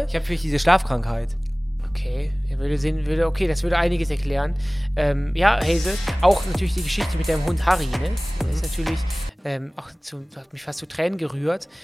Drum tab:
CC |----------------|----------------|----------------|x---------------|
RD |----------------|----------------|----------------|--x---x---x---x-|
HH |----------------|----------------|----------------|xxoxxxoxxxoxxxox|
CP |----------------|----------------|----------------|----x-------x---|
BD |----------------|----------------|----------------|o---o---o---o---|

CC |----------------|
RD |--x---x---x---x-|
HH |xxoxxxoxxxoxxxox|
CP |----x-------x---|
BD |o---o---o---o---|